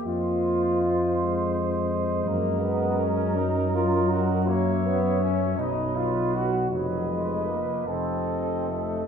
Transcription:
<<
  \new Staff \with { instrumentName = "Cornet" } { \time 6/8 \key f \dorian \tempo 4. = 54 ees''2.~ | \key ees \minor ees''2. | fes''4. dis''4. | ees''4. ees''4. | }
  \new Staff \with { instrumentName = "Flugelhorn" } { \time 6/8 \key f \dorian c''2. | \key ees \minor bes'2. | des''4. b'4. | ces''4. a'4. | }
  \new Staff \with { instrumentName = "Trombone section" } { \time 6/8 \key f \dorian f'2~ f'8 r8 | \key ees \minor bes8 ces'8 des'8 ees'8 f'8 ges'8 | bes8 ces'8 des'8 dis'8 f'8 fis'8 | ges8 aes8 bes8 c'4 a8 | }
  \new Staff \with { instrumentName = "Trombone" } { \clef bass \time 6/8 \key f \dorian bes4 r8 aes4.~ | \key ees \minor aes4. ges4.~ | ges2. | f4. f4. | }
  \new Staff \with { instrumentName = "Tuba" } { \clef bass \time 6/8 \key f \dorian f,2. | \key ees \minor ges,2.~ | ges,4. b,,4. | f,,4. f,,4. | }
>>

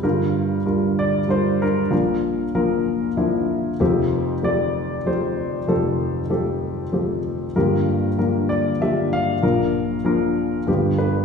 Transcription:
<<
  \new Staff \with { instrumentName = "Grand piano" } { \time 3/4 \key f \major \tempo 4 = 96 << { bes'4. d''8 c''8 <d' bes'>8~ | <d' bes'>2~ <d' bes'>8 r8 | r4 d''4 c''4 | a'4 a'4. r8 |
<f' bes'>4. d''8 e''8 <d'' f''>8~ | <d'' f''>2~ <d'' f''>8 b'8 | } \\ { <g d' f'>4 <g d' f' bes'>4 <g d' f' bes'>4 | <f bes d' bes'>4 <f bes d' bes'>4 <f bes d' e'>4 | <f a c' g'>4 <f a c' g'>4 <f a c' g'>4 | <f a c' g'>4 <f a c' g'>4 <f a c' g'>4 |
<f bes d' g'>4 <f bes d' bes'>4 <f bes d' g'>4 | <f bes d' bes'>4 <f bes d' bes'>4 <f b d' g'>4 | } >> }
  \new Staff \with { instrumentName = "Grand piano" } { \clef bass \time 3/4 \key f \major <g,, g,>2. | <bes,, bes,>2. | <f,, f,>2. | <f,, f,>2. |
<g,, g,>2. | <bes,, bes,>2 <g,, g,>4 | }
>>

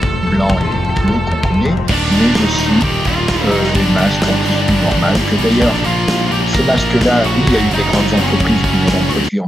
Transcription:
<<
  \new Staff \with { instrumentName = "Lead electric guitar" } { \time 4/4 \key f \dorian \tempo 4 = 129 <a' a''>2.~ <a' a''>8 r8 | <d' d''>4 <ees' ees''>4 <g' g''>8 <f' f''>4 <ees' ees''>8 | <d' d''>2. r4 | <d' d''>8 <f' f''>4 <g' g''>8 <bes' bes''>4 r8 <ges' ges''>8~ |
<ges' ges''>8 <ees' ees''>4 <des' des''>2 r8 | }
  \new Staff \with { instrumentName = "Clean electric guitar" } { \time 4/4 \key f \dorian f,8 a8 f'8 c'8 f8 a8 f'8 c'8 | r1 | r1 | r1 |
r1 | }
  \new Staff \with { instrumentName = "Distorted electric guitar" } { \clef bass \time 4/4 \key f \dorian r1 | <ees, bes, ees>8 <ees, bes, ees>8 <ees, bes, ees>8 <ees, bes, ees>8 <ees, bes, ees>8 <ees, bes, ees>8 <ees, bes, ees>8 <ees, bes, ees>8 | <g, d g>8 <g, d g>8 <g, d g>8 <g, d g>8 <g, d g>8 <g, d g>8 <g, d g>8 <g, d g>8 | <bes, f bes>8 <bes, f bes>8 <bes, f bes>8 <bes, f bes>8 <bes, f bes>8 <bes, f bes>8 <bes, f bes>8 <bes, f bes>8 |
<ges, des ges>8 <ges, des ges>8 <ges, des ges>8 <ges, des ges>8 <ges, des ges>8 <ges, des ges>8 <ges, des ges>8 <ges, des ges>8 | }
  \new Staff \with { instrumentName = "Picked electric bass" } { \clef bass \time 4/4 \key f \dorian f,,8 f,,8 f,,8 f,,8 f,,4 f,,8 f,,8 | ees,,8 ees,,8 ees,,8 ees,,8 ees,,8 ees,,8 ees,,8 f,,8 | g,,8 g,,8 g,,8 g,,8 g,,8 g,,8 g,,8 b,,8 | bes,,8 bes,,8 bes,,8 bes,,8 bes,,8 bes,,8 bes,,8 bes,,8 |
ges,,8 ges,,8 ges,,8 ges,,8 ges,,8 ges,,8 ges,,8 d,8 | }
  \new DrumStaff \with { instrumentName = "Drums" } \drummode { \time 4/4 <bd tomfh>4 <bd tomfh>16 <tomfh toml>16 tomfh16 toml16 <bd tomfh>16 tomfh8 tomfh16 <bd toml>16 tomfh16 <tomfh toml>16 tomfh16 | <cymc bd>8 hho8 <hho sn>8 hho8 <hho bd>8 <hho bd>8 <hho bd sn>8 hho16 sn16 | <hho bd>8 hho8 <hho sn>8 hho8 <hho bd>8 <hho bd>8 <hho bd sn>8 hho16 sn16 | <hho bd>16 sn16 hho8 <hho sn>8 hho8 <hho bd>8 <hho bd sn>8 <hho bd sn>8 hho8 |
<hho bd>8 hho8 <hho sn>8 hho8 <hho bd>8 <hho bd>8 <hho bd sn>8 hho16 sn16 | }
>>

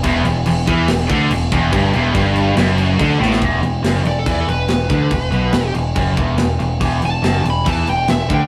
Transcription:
<<
  \new Staff \with { instrumentName = "Lead electric guitar" } { \time 4/4 \key e \minor \tempo 4 = 142 r1 | r1 | r4. d''16 a'16 d''16 a'16 b'4.~ | b'4. r2 r8 |
r8 a''4 b''8 a''8 g''8 e''8 g''8 | }
  \new Staff \with { instrumentName = "Distorted electric guitar" } { \clef bass \time 4/4 \key e \minor e,8 e,8 e,8 e8 e,8 d8 e,8 e,8 | g,8 e,8 g,4 fis,4 d8 a,8 | r1 | r1 |
r1 | }
  \new Staff \with { instrumentName = "Distorted electric guitar" } { \clef bass \time 4/4 \key e \minor e,8 e,8 e,8 e8 e,8 d8 e,8 e,8 | g,8 e,8 g,4 fis,4 d8 a,8 | r1 | r1 |
r1 | }
  \new Staff \with { instrumentName = "Distorted electric guitar" } { \clef bass \time 4/4 \key e \minor e,8 e,8 e,8 e8 e,8 d8 e,8 e,8 | g,8 e,8 g,4 fis,4 d8 a,8 | e,8 e,8 fis,8 e,8 e8 e,8 e,8 d8 | e,8 b,8 e,8 e,8 fis,8 e,8 e,8 e,8 |
e,8 e,8 fis,8 e,8 e8 e,8 e,8 d8 | }
  \new Staff \with { instrumentName = "Picked electric bass" } { \clef bass \time 4/4 \key e \minor e,,8 e,,8 e,,8 e,8 e,,8 d,8 e,,8 e,,8 | g,,8 e,,8 g,,4 fis,,4 d,8 a,,8 | e,,8 e,,8 fis,,8 e,,8 e,8 e,,8 e,,8 d,8 | e,,8 b,,8 e,,8 e,,8 fis,,8 e,,8 e,,8 e,,8 |
e,,8 e,,8 fis,,8 e,,8 e,8 e,,8 e,,8 d,8 | }
  \new DrumStaff \with { instrumentName = "Drums" } \drummode { \time 4/4 <cymc bd>8 cymc8 cymc8 <cymc bd>8 <cymc sn>8 <cymc bd>8 cymc8 <cymc bd>8 | <cymc bd>8 cymc8 <cymc bd>8 cymc8 <cymc sn>8 cymc8 <cymc bd>8 sn16 sn16 | <cymc bd>8 cymc8 <cymc sn>8 cymc8 <cymc bd>8 cymc8 <cymc sn>8 <cymc bd>8 | <cymc bd>8 cymc8 <cymc sn>8 cymc8 <cymc bd>8 <cymc bd>8 <cymc sn>8 cymc8 |
<cymc bd>8 cymc8 <cymc sn>8 cymc8 <cymc bd>8 cymc8 <cymc sn>8 <cymc bd>8 | }
>>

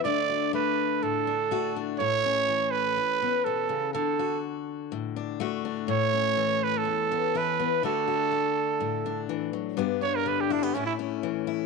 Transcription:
<<
  \new Staff \with { instrumentName = "Trumpet" } { \time 4/4 \key d \major \tempo 4 = 124 d''4 b'4 a'4. r8 | cis''4. b'4. a'4 | a'4 r2. | cis''4. b'16 a'4~ a'16 b'4 |
a'2. r4 | r8 cis''16 bes'16 b'16 g'16 d'16 b16 cis'16 e'16 r4. | }
  \new Staff \with { instrumentName = "Steel-string acoustic guitar" } { \time 4/4 \key d \major << { <a d' fis'>8 fis'2 d'8 fis'8 d'8 | r8 cis'2 b4. | r8 fis'2 d'8 fis'8 d'8 | r8 cis'2 b8 e'8 b8 |
<a d' fis'>8 fis'2 d'4. | <b d' g'>8 d'4 e'16 g'16 <a cis' e'>8 cis'4 e'8 | } \\ { d4 a4 a,4 a4 | a,4 e2 b,8 cis8 | d2 a,4 a4 | a,4 e4 e,4 e4 |
d4 a4 a,4 e8 fis8 | g,4 d4 a,4 e4 | } >> }
>>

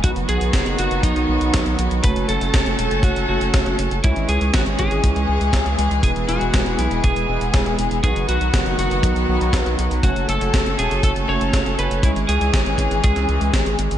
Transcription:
<<
  \new Staff \with { instrumentName = "Lead electric guitar" } { \time 4/4 \key fis \dorian \tempo 4 = 120 fis'8 gis'4 fis'8 dis'4. r8 | b'8 a'4. fis'8 fis'4 r8 | e'8 gis'8 fis'8 gis'4. r4 | gis'8 fis'4 e'8 gis'4. r8 |
gis'8 fis'4 fis'2 r8 | fis'8 a'4 gis'8 a'8 cis''4 b'8 | e'8 gis'4. gis'4. r8 | }
  \new Staff \with { instrumentName = "Analog polysynth" } { \time 4/4 \key fis \dorian <fis b dis' b'>2~ <fis b dis' b'>8 <fis b dis' b'>4. | <a cis' fis' cis''>2~ <a cis' fis' cis''>8 <a cis' fis' cis''>4. | <gis cis' e' cis''>2~ <gis cis' e' cis''>8 r4. | <gis b e' b'>2~ <gis b e' b'>8 <gis b e' b'>4. |
<fis b dis' b'>2~ <fis b dis' b'>8 <fis b dis' b'>4. | <a cis' fis' cis''>2~ <a cis' fis' cis''>8 <a cis' fis' cis''>4. | <gis cis' e' cis''>2~ <gis cis' e' cis''>8 r4. | }
  \new Staff \with { instrumentName = "String section" } { \time 4/4 \key fis \dorian << { <dis fis fis'>1 | <a a'>1 | <e gis gis'>1~ | <e gis gis'>1 |
<dis fis fis'>1 | <a a'>1 | <e gis gis'>1 | } \\ { b1 | cis'1 | cis'1 | b1~ |
b1 | cis'1~ | cis'1 | } >> }
  \new Staff \with { instrumentName = "Analog synth bass" } { \clef bass \time 4/4 \key fis \dorian b,,16 fis,,16 b,,16 b,,16 fis,,16 fis,,16 fis,,16 fis,,16 b,,16 b,,16 b,,16 b,,16 b,,16 b,,16 b,,16 b,,16 | fis,,16 fis,,16 fis,,16 fis,,16 fis,,16 fis,,16 e,,16 fis,,16 fis,,16 fis,,16 fis,,16 fis,,16 fis,,16 fis,,16 fis,,16 fis,,16 | cis,16 gis,,16 cis,16 cis,16 gis,,16 gis,,16 gis,,16 gis,,16 cis,16 cis,16 cis,16 cis,16 cis,16 cis,16 cis,16 cis,16 | e,,16 e,,16 e,,16 e,,16 e,,16 e,,16 b,,16 e,,16 e,,16 e,,16 e,,16 e,,16 e,,16 e,,16 e,,16 e,,16 |
b,,16 fis,,16 b,,16 b,,16 fis,,16 fis,,16 fis,,16 fis,,16 b,,16 b,,16 b,,16 b,,16 b,,16 b,,16 b,,16 b,,16 | fis,,16 fis,,16 fis,,16 fis,,16 fis,,16 fis,,16 e,,16 fis,,16 fis,,16 fis,,16 fis,,16 fis,,16 fis,,16 fis,,16 fis,,16 fis,,16 | cis,16 gis,,16 cis,16 cis,16 gis,,16 gis,,16 gis,,16 gis,,16 cis,16 cis,16 cis,16 cis,16 gis,,16 gis,,16 gis,,16 gis,,16 | }
  \new DrumStaff \with { instrumentName = "Drums" } \drummode { \time 4/4 <hh bd>16 hh16 hh16 hh16 <hh bd sn>16 hh16 hh16 hh16 <hh bd>16 hh8 hh16 <hh bd sn>16 hh16 hh16 hh16 | <hh bd>16 hh16 hh16 hh16 <hh bd sn>16 hh16 hh16 hh16 <hh bd>16 hh8 hh16 <hh bd sn>16 hh16 hh16 hh16 | <hh bd>16 hh16 hh16 hh16 <hh bd sn>16 hh16 <hh bd>16 hh16 <hh bd>16 hh8 hh16 <hh bd sn>16 hh16 hh16 hh16 | <hh bd>16 hh16 hh16 hh16 <hh bd sn>16 hh16 hh16 hh16 <hh bd>16 hh8 hh16 <hh bd sn>16 hh16 hh16 hh16 |
<hh bd>16 hh16 hh16 hh16 <hh bd sn>16 hh16 hh16 hh16 <hh bd>16 hh8 hh16 <hh bd sn>16 hh16 hh16 hh16 | <hh bd>16 hh16 hh16 hh16 <hh bd sn>16 hh16 hh16 hh16 <hh bd>16 hh8 hh16 <hh bd sn>16 hh16 hh16 hh16 | <hh bd>16 hh16 hh16 hh16 <hh bd sn>16 hh16 <hh bd>16 hh16 <hh bd>16 <hh sn>16 hh16 hh16 <hh bd sn>16 hh16 hh16 hh16 | }
>>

